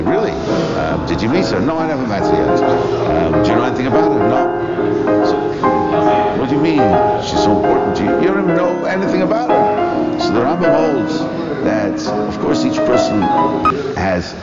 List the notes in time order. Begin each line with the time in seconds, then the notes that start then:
0.06 C2 E3
0.48 A#3 C4 C#4 E4
0.90 G1
1.34 A#3 C4 C#4 E4
1.78 F2
2.19 F3 G3 G#3 D#4 G#4 D#5 F5 G#5
2.48 F4 G#4 C5 F5
2.62 C2 C3 F4 G#4 C5 F5
3.05 F3 G3 G#3 D#4
3.33 D#4 G#4 C5 D#5
3.49 C2 F4 G#4 C5 F5
3.91 F3 G3 G#3 D#4 G#4 D#5 F5 G#5
4.20 F4 G#4 C5 F5
4.34 C2 F4 G#4 C5 F5
4.77 F3 G3 G#3 D#4
5.07 D#4 G#4 C5 D#5
5.19 C2 F4 G#4 C5 F5
5.62 F3 G3 G#3 D#4 C5 G5 G#5 C6
5.92 G#4 D#5 F5 G#5
6.06 C2 G#4 D#5 F5 G#5
6.49 F3 G3 G#3 D#4
6.78 G4 C5 D#5 G5
6.91 C2 G#4 D#5 F5 G#5
7.34 F3 G3 G#3 D#4 G#4 D#5 F5 G#5
7.63 F4 G#4 C5 F5
7.76 C2
8.07 F4 G#4 C5 F5
8.19 F3 G3 G#3 D#4
8.48 E4 B4 C#5 E5
8.63 C#2
9.05 E3 B3 C#4 D#4
9.48 G#1 G#2 G#4 D#5 E5 G#5
9.78 F4 F5
9.92 E3 B3 C#4 D#4
10.20 F4 F5
10.35 G#1
10.63 E4 B4 C#5 E5
10.77 E3 B3 C#4 D#4
11.20 G#1
11.62 E3 B3 C#4 D#4
12.06 G#1 G#2
12.49 E3 B3 C#4 D#4
12.77 D#5
12.91 G#1 G#2 E5
13.22 G#5
13.33 E3 B3 C#4 D#4
13.37 B5
13.65 D#6